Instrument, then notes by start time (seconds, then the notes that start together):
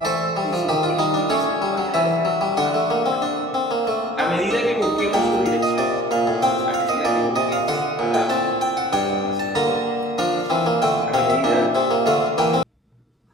harpsichord
0.05 A3 A4 C5
0.37 G3
0.53 F3
0.69 D#3 G4
0.83 F4
0.99 G3 D#4
1.14 D4
1.30 A3 C#4 C#5
1.62 G3
1.78 F#3
1.94 E3 E5
2.25 F#3
2.41 G3
2.57 D3 D4 F#5
2.74 A3
2.90 A#3
3.06 C4
3.22 D4
3.54 C4
3.71 A#3
3.87 A3
4.19 C4
4.51 D4
4.82 D#4
4.98 D4
5.13 A#2 A#3 G5
5.46 F5
5.63 D#5
5.78 C3 D5
6.11 A#2 F5
6.27 A2
6.42 C4 G5
6.74 F5
6.89 D#5
7.05 A#2 D5
7.36 C3 D#5
7.52 F5
7.68 D3 F#5
7.99 A#2
8.14 A2 G5
8.29 C4 A5
8.61 G5
8.77 F#5
8.93 G2 D4 G5
9.39 A5
9.55 D3 A#3 A#5
10.18 F3 D4 F5
10.50 E3 C4
10.66 A#3
10.82 D3 A3 G5
11.14 C3 C4 F5
11.30 E5
11.44 A#2 D4
11.75 C3 C4
11.91 A#3
12.06 D3 A3 F5
12.38 E3 A#3 G5
12.54 C4